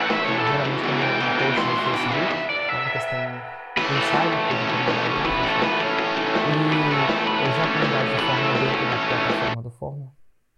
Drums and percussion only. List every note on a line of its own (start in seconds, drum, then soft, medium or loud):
0.10 snare loud
0.10 crash medium
0.28 crash medium
0.47 kick medium
0.47 crash medium
0.65 kick loud
0.65 crash medium
0.83 crash medium
1.01 crash medium
1.20 crash medium
1.39 crash medium
1.57 snare loud
1.57 crash medium
1.75 crash medium
1.94 kick medium
1.94 crash medium
2.12 crash medium
2.30 kick loud
2.30 crash medium
3.77 kick loud
3.77 crash loud
3.77 crash medium
3.95 crash medium
4.14 snare loud
4.14 crash medium
4.33 kick medium
4.33 crash medium
4.51 kick loud
4.51 crash medium
4.69 kick medium
4.69 crash medium
4.88 snare loud
4.88 crash medium
5.06 kick medium
5.06 crash medium
5.25 kick loud
5.25 crash medium
5.43 crash medium
5.62 snare loud
5.62 crash medium
5.80 kick loud
5.80 crash medium
5.99 kick loud
5.99 crash loud
6.17 kick medium
6.17 crash medium
6.35 snare loud
6.35 crash medium
6.54 kick loud
6.54 crash medium
6.72 kick loud
6.72 crash medium
6.91 crash medium
7.09 snare loud
7.09 crash medium
7.27 kick loud
7.27 crash medium
7.45 kick loud
7.45 crash medium
7.63 kick loud
7.63 crash medium
7.82 snare loud
7.82 crash medium
8.01 kick medium
8.01 crash medium
8.19 kick loud
8.19 crash loud
8.37 crash medium
8.55 snare loud
8.55 crash medium
8.74 kick medium
8.74 crash medium
8.92 kick loud
8.92 crash medium
9.10 kick loud
9.10 crash medium
9.29 snare loud
9.29 crash medium
9.47 kick medium
9.47 crash medium